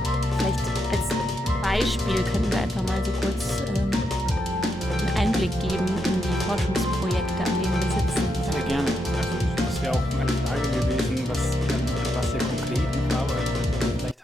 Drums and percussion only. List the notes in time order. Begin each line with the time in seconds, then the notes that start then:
0.05 closed hi-hat, ride
0.14 cross-stick, ride
0.23 closed hi-hat, ride
0.32 snare
0.40 snare, closed hi-hat, ride
0.49 closed hi-hat
0.58 open hi-hat, ride
0.67 cross-stick, snare
0.76 snare, closed hi-hat, ride
0.84 snare, closed hi-hat
0.93 kick, snare, closed hi-hat, ride
1.11 snare, closed hi-hat, ride
1.20 cross-stick, snare
1.29 snare, open hi-hat, ride
1.37 closed hi-hat, ride
1.46 kick, closed hi-hat, ride
1.55 cross-stick
1.64 closed hi-hat, ride
1.81 snare, closed hi-hat, ride
1.90 closed hi-hat
1.99 open hi-hat, ride
2.08 cross-stick, snare
2.17 cross-stick, closed hi-hat, ride
2.26 snare, closed hi-hat
2.34 kick, closed hi-hat, ride
2.43 snare
2.52 snare, closed hi-hat, open hi-hat
2.61 kick
2.70 open hi-hat, ride
2.79 closed hi-hat
2.88 closed hi-hat, ride
2.96 cross-stick, ride
3.05 closed hi-hat, ride
3.14 snare
3.23 snare, closed hi-hat, ride
3.32 closed hi-hat
3.40 open hi-hat, ride
3.49 cross-stick, snare, closed hi-hat
3.58 closed hi-hat
3.67 closed hi-hat
3.76 kick, closed hi-hat, ride
3.93 snare, closed hi-hat, ride
4.02 kick, cross-stick
4.11 snare, open hi-hat, ride
4.20 closed hi-hat
4.28 kick, closed hi-hat, ride
4.37 cross-stick
4.46 closed hi-hat, ride
4.64 snare, closed hi-hat, ride
4.72 closed hi-hat
4.81 open hi-hat, ride
4.90 cross-stick, snare
4.99 cross-stick, closed hi-hat, ride
5.08 snare, closed hi-hat
5.17 kick, closed hi-hat, ride
5.26 snare
5.34 snare, closed hi-hat, open hi-hat
5.43 kick
5.52 open hi-hat, ride
5.61 closed hi-hat
5.70 closed hi-hat, ride
5.79 cross-stick, ride
5.87 closed hi-hat, ride
5.96 snare
6.05 snare, closed hi-hat, ride
6.14 closed hi-hat
6.23 open hi-hat, ride
6.32 cross-stick, snare
6.40 snare, closed hi-hat, ride
6.49 snare, closed hi-hat
6.58 kick, snare, closed hi-hat, ride
6.76 snare, closed hi-hat, ride
6.84 cross-stick, snare
6.93 snare, open hi-hat, ride
7.02 closed hi-hat, ride
7.11 kick, closed hi-hat, ride
7.20 cross-stick
7.29 closed hi-hat, ride
7.46 snare, closed hi-hat, ride
7.55 closed hi-hat
7.64 open hi-hat, ride
7.73 cross-stick, snare
7.82 cross-stick, closed hi-hat, ride
7.90 snare, closed hi-hat
7.99 kick, closed hi-hat, ride
8.08 snare
8.17 snare, closed hi-hat, open hi-hat
8.26 kick
8.35 open hi-hat, ride
8.43 closed hi-hat
8.52 closed hi-hat, ride
8.61 cross-stick, ride
8.70 closed hi-hat, ride
8.79 snare
8.87 snare, closed hi-hat, ride
8.96 closed hi-hat
9.05 open hi-hat, ride
9.14 cross-stick, snare
9.23 closed hi-hat, ride
9.32 snare, closed hi-hat
9.40 kick, closed hi-hat, ride
9.58 snare, closed hi-hat, ride
9.67 kick, cross-stick, snare
9.76 snare, open hi-hat, ride
9.85 closed hi-hat, ride
9.93 kick, closed hi-hat, ride
10.02 cross-stick
10.11 closed hi-hat, ride
10.29 snare, closed hi-hat, ride
10.37 closed hi-hat
10.46 open hi-hat, ride
10.55 cross-stick, snare
10.64 cross-stick, closed hi-hat, ride
10.73 snare, closed hi-hat
10.82 kick, closed hi-hat, ride
10.91 snare
10.99 snare, closed hi-hat, open hi-hat
11.08 kick
11.17 open hi-hat, ride
11.26 closed hi-hat
11.35 closed hi-hat, ride
11.43 cross-stick, ride
11.52 closed hi-hat, ride
11.61 snare
11.70 snare, closed hi-hat, ride
11.79 closed hi-hat
11.87 open hi-hat, ride
11.96 cross-stick, snare
12.05 snare, closed hi-hat, ride
12.14 snare, closed hi-hat
12.23 kick, snare, closed hi-hat, ride
12.40 snare, closed hi-hat, ride
12.49 cross-stick, snare
12.58 snare, open hi-hat, ride
12.67 closed hi-hat, ride
12.76 kick, closed hi-hat, ride
12.84 cross-stick
12.93 closed hi-hat, ride
13.11 snare, closed hi-hat, ride
13.20 closed hi-hat
13.29 open hi-hat, ride
13.37 cross-stick, snare
13.46 cross-stick, closed hi-hat, ride
13.55 snare, closed hi-hat
13.64 kick, closed hi-hat, ride
13.73 snare
13.81 snare, closed hi-hat, open hi-hat
13.91 kick
13.99 open hi-hat, ride